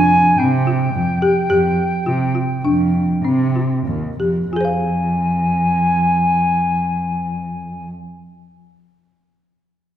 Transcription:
Already playing: F2 D4 G#5
0.38 C3 C4 G5
0.67 F4
0.94 F2
1.22 G4
1.50 F2 G4
2.06 C3 F4
2.35 F4
2.64 F2 D4
3.25 C3 C4
3.56 F4
3.87 D#2
4.19 F2 G4
4.51 F2 F4 G#5
4.56 G#4
4.61 C5
4.65 F5

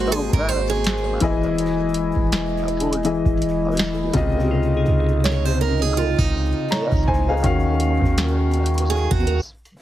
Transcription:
Already playing: G#1 G#3 A#3 F#4 A#4 C5
0.00 closed hi-hat
0.12 G#4, closed hi-hat
0.33 G#1 A#4, kick
0.49 C5, closed hi-hat
0.70 G#4
0.84 snare, closed hi-hat
1.20 E1 E3 G#3 E4 G#4 D#5, kick, closed hi-hat
1.58 closed hi-hat
1.94 closed hi-hat
2.16 E1, kick
2.32 snare, closed hi-hat
2.68 closed hi-hat
2.80 closed hi-hat
2.93 closed hi-hat
3.04 E3 E4 G#4 D#5, closed hi-hat
3.26 E1, kick
3.42 closed hi-hat
3.77 snare, closed hi-hat
4.13 C#2 C3 C#3 D#4 F4 D#5, kick, closed hi-hat
4.51 F4
4.77 G#4
4.88 C#2
5.24 C#5, snare
5.45 C5
5.61 A#4
5.82 G#4
5.97 F4
6.18 C#2 D#4, kick
6.71 C#5 A#5, snare
6.92 C#2, kick
7.08 C#2 C5 G#5, kick
7.29 G#4 F5
7.43 D#2 D#3 C#4 F#4 F5, kick, closed hi-hat
7.80 closed hi-hat
8.02 D#2, kick
8.18 snare, closed hi-hat
8.54 closed hi-hat
8.66 closed hi-hat
8.78 closed hi-hat
8.90 G#4, closed hi-hat
9.11 D#2 F#4, kick
9.27 A#4, closed hi-hat

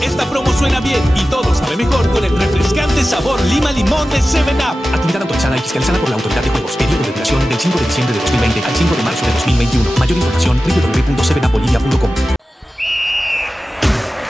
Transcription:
Already playing: D2 D3 F#3 A3 D4 F#4 A4 E6, riser
0.09 D4, closed hi-hat
0.21 F#4 A4, kick, snare, closed hi-hat
0.33 D4, closed hi-hat
0.45 D2 D3 D4 F#4 A4, open hi-hat
0.58 D2 B4, closed hi-hat
0.70 D4 F#4, kick, snare, closed hi-hat
0.82 D4, closed hi-hat
0.94 D2 D3 D4 F#4 A4, open hi-hat
1.07 D4, closed hi-hat
1.18 D3 D4 F#4 A4, kick, snare, closed hi-hat
1.31 F#4, closed hi-hat
1.43 D2 D4 F#4 B4, open hi-hat
1.55 D4, closed hi-hat
1.67 E3 G3 B3 G4 B4, kick, snare, closed hi-hat
1.80 B3, closed hi-hat
1.92 E2 E3 B3 E4 G4, snare, open hi-hat
2.04 G4, closed hi-hat
2.16 B3 G4, kick, snare, closed hi-hat
2.28 B3, closed hi-hat
2.41 E2 E3 B3 E4 G4, snare, open hi-hat
2.53 E2 B3, closed hi-hat
2.65 B3 G4, kick, snare, closed hi-hat
2.77 A4, closed hi-hat
2.89 E2 E3 B3 E4 G4, snare, open hi-hat
3.02 B3, closed hi-hat
3.14 G4 B4, kick, snare, closed hi-hat
3.26 B3, closed hi-hat
3.38 E2 B3 E4 G4, snare, open hi-hat
3.50 G4, closed hi-hat
3.62 G3 C4 C5, kick, snare, closed hi-hat
3.75 C4, closed hi-hat
3.87 C2 C3 C4 E4 G4, kick, snare, open hi-hat
3.99 C4, closed hi-hat
4.11 G4 A4, kick, snare, closed hi-hat
4.24 C4, closed hi-hat
4.36 C2 C3 C4 E4 G4, snare, open hi-hat
4.48 C2 A4, closed hi-hat
4.60 C4 A4, kick, snare, closed hi-hat
4.72 C4, closed hi-hat
4.84 C2 C3 C4 E4 G4 A4, snare, open hi-hat
4.97 C4, closed hi-hat
5.09 C4 E4, kick, snare, closed hi-hat
5.21 G4, closed hi-hat
5.33 C2 A2 C4 E4 G4, snare, open hi-hat
5.46 C4, closed hi-hat
5.57 E3 A3 A4, kick, snare, closed hi-hat
5.70 A3, snare, closed hi-hat
5.82 A1 A2 A3 C4 E4 A4, snare, open hi-hat
5.94 A4, snare, closed hi-hat
6.06 A3 G4, kick, snare, closed hi-hat
6.19 A3, snare, closed hi-hat
6.31 A1 A2 C4 E4 A4, snare, open hi-hat
6.43 A1 A3, snare, closed hi-hat
6.55 A3 G4, kick, snare, closed hi-hat
6.67 B4, snare, closed hi-hat
6.79 A1 A2 A3 C4 E4 A4, snare, open hi-hat
6.92 A3, snare, closed hi-hat
7.04 E4 C5, kick, snare, closed hi-hat
7.16 A3, snare, closed hi-hat
7.28 A1 A3 C4 E4 A4, snare, open hi-hat
7.41 A4, snare, closed hi-hat
7.53 F#3 D4 A4, kick, snare, closed hi-hat, noise sweep
7.59 snare
7.65 D4, snare, closed hi-hat
7.71 snare
7.77 D2 D3 D4 F#4 A4, kick, snare, open hi-hat
7.83 snare
7.89 D4, snare, closed hi-hat
7.95 snare
8.01 F#4 A4, kick, snare, closed hi-hat
8.08 snare
8.14 D4, snare, closed hi-hat
8.20 snare
8.26 D2 D3 D4 F#4 A4, snare, open hi-hat
8.32 snare
8.38 D2 B4, snare, closed hi-hat
8.44 snare
8.50 D4 F#4, kick, snare, closed hi-hat
8.57 snare
8.63 D4, snare, closed hi-hat
8.69 snare
8.75 D2 D3 D4 F#4 A4, snare, open hi-hat
8.81 snare
8.87 D4, snare, closed hi-hat
8.93 snare
8.99 D3 D4 F#4 A4, kick, snare, closed hi-hat
9.05 snare
9.11 F#4, snare, closed hi-hat
9.17 snare
9.23 D2 D4 F#4 B4, snare, open hi-hat
9.30 snare
9.36 D4, snare, closed hi-hat
9.42 snare
9.48 E3 G3 B3 G4, kick, closed hi-hat, crash, downlifter, shaker
9.60 B3, closed hi-hat
9.72 E2 E3 B3 E4 G4, kick, open hi-hat, shaker
9.84 G4, closed hi-hat, shaker
9.96 B3 B4, kick, clap, closed hi-hat, shaker
10.09 B3, closed hi-hat
10.21 E2 E3 B3 E4 G4, open hi-hat, shaker
10.33 E2 B3, closed hi-hat, shaker
10.45 B3 A4, kick, closed hi-hat, shaker
10.58 A4, closed hi-hat
10.69 E2 E3 B3 E4 G4, open hi-hat, shaker
10.82 B3, closed hi-hat, shaker
10.94 E3 B3 E4 G4 B4, kick, clap, closed hi-hat, shaker
11.07 B3, closed hi-hat
11.18 E2 B3 E4 G4 A4, open hi-hat, shaker
11.30 G4, closed hi-hat, shaker
11.43 C4 A4, kick, closed hi-hat, shaker
11.55 C4, closed hi-hat
11.67 C2 C3 C4 E4 G4, kick, open hi-hat, shaker
11.80 C4, closed hi-hat, shaker
11.92 G4, kick, clap, closed hi-hat, shaker
12.04 C4, clap, closed hi-hat
12.16 C2 C3 C4 E4 G4, open hi-hat, shaker
12.29 C2 A4, closed hi-hat, shaker

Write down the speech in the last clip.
Esta promo suena bien y todo sabe mejor con el refrescante sabor lima limón de 7-Up. Actividad autorizada y fiscalizada por la Autoridad de Juegos. Periodo de duración del 5 de diciembre de 2020 al 5 de marzo de 2021. Mayor información www.7upbolivia.com.